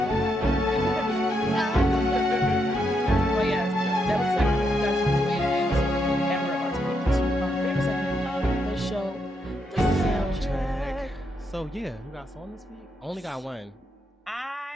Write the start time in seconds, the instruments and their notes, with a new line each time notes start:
Already playing: string section A3 C#4 C#5 F#5, flute F#5
0.08 tuba F#1, double bass section F#1, viola section A3 C#4, cello section A3, french horn section A4, flute A5, violin section A5
0.41 tuba F#1, double bass section F#1, trombone section C#3 A3, viola section A3 C#4, cello section C#4, french horn section A4, flute A5, violin section A5, taiko
0.75 tuba F#1, double bass section F#1, viola section A3 C#4, cello section B3
1.08 cello section A3, french horn section F#4, flute F#5, violin section F#5
1.31 french horn section G#4, flute G#5, violin section G#5
1.42 tuba F#1, double bass section F#1, viola section A3 C#4
1.52 french horn section A4, flute A5, violin section A5
1.75 tuba F#1, double bass section F#1, trombone section C#3 A3, viola section A3 C#4, french horn section F#4, flute F#5, violin section F#5, taiko
2.42 tuba F#1, double bass section F#1, viola section F#3 A3, cello section A3, taiko mid
2.74 double bass section F#1, tuba F#1, viola section A3 C#4, cello section B3, french horn section G#4, flute G#5, violin section G#5
3.06 tuba F#1, double bass section F#1, trombone section C#3 A3, viola section A3 C#4, cello section A3, french horn section A4, flute A5, violin section A5, taiko
3.40 double bass section F#1, tuba F#1, cello section F#3, viola section A3 C#4
3.73 french horn section A4, violin section A5, flute A5
3.96 french horn section G#4, flute G#5, violin section G#5
4.06 double bass section F#1, tuba F#1, viola section A3 C#4
4.17 french horn section F#4, violin section F#5, flute F#5
4.37 tuba C#2, double bass section C#2, trombone section C#3 F3, timpani C#3, viola section F3 C#4, string section C#4 G#4 C#5 F5, french horn section G#4, flute G#5, violin section G#5, taiko
4.41 cello section G#3
5.06 tuba C#2, double bass section C#2, viola section C#3 G#3, cello section F3, taiko mid
5.36 tuba C#2, double bass section C#2, viola section F3 C#4, cello section G#3, french horn section F4, flute F5, violin section F5
5.70 tuba C#2, double bass section C#2, trombone section C#3 F3, viola section F3 C#4, cello section F3, french horn section C#4, flute C#5, violin section C#5, taiko
6.05 tuba C#2, double bass section C#2, viola section F3 C#4
6.71 tuba C#2, double bass section C#2, viola section F3 C#4, french horn section B3, flute B4, violin section B4
7.05 tuba B1, double bass section B1, trombone section B2 F#3, viola section F#3 C#4, cello section F#3, french horn section C#4, string section F#4 F#5, flute C#5, violin section C#5, taiko
7.75 tuba B1, double bass section B1, viola section C#3 B3, taiko mid
8.09 tuba B1, double bass section B1, viola section F#3 C#4
8.42 tuba B1, double bass section B1, trombone section B2 F#3, viola section F#3 C#4, taiko
8.77 tuba B1, double bass section B1, viola section F#3 C#4
9.44 tuba B1, double bass section B1, viola section F#3 C#4
9.76 tuba F#1, double bass section F#1, timpani F#2, cello section F#2, trombone section C#3 A3, viola section A3 F#4, string section C#4 A4 C#5 F#5, french horn section F#4, flute F#5, violin section F#5, concert bass drum, taiko low, crash, impact